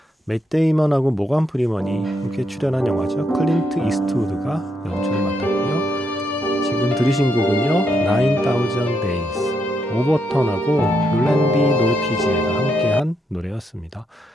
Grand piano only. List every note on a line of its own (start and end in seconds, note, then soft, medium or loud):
1.79 2.77 G2 soft
2.80 3.25 A#3 soft
2.80 3.25 D4 soft
2.80 3.26 G4 soft
3.29 4.87 C4 soft
3.29 4.87 D4 soft
3.29 4.88 F#4 soft
3.79 4.87 G2 soft
4.91 5.41 G2 soft
5.42 6.37 A#3 soft
5.42 6.37 D4 soft
5.42 6.37 G4 soft
6.42 7.35 A#3 soft
6.42 7.35 D4 soft
6.42 7.35 G4 soft
7.38 7.83 A#3 soft
7.38 7.83 D4 soft
7.38 7.83 G4 soft
7.87 8.35 G2 soft
8.37 9.32 A#3 soft
8.37 9.32 G4 soft
9.35 10.26 A#3 soft
9.35 10.26 G4 soft
10.30 10.74 A#3 soft
10.30 10.74 G4 soft
10.78 11.24 A1 soft
11.24 12.16 A3 soft
11.24 12.16 D#4 soft
11.24 12.16 G4 soft
12.19 13.00 A3 soft
12.19 13.00 D#4 soft
12.19 13.00 G4 soft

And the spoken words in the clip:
맷 데이먼하고 모건 프리먼이 함께 출연한 영화죠. 클린트 이스트우드가 연출을 맡았고요. 지금 들으신 곡은요. 9000 Days. 오버톤하고 욜란디 노르티지에가 함께한 노래였습니다.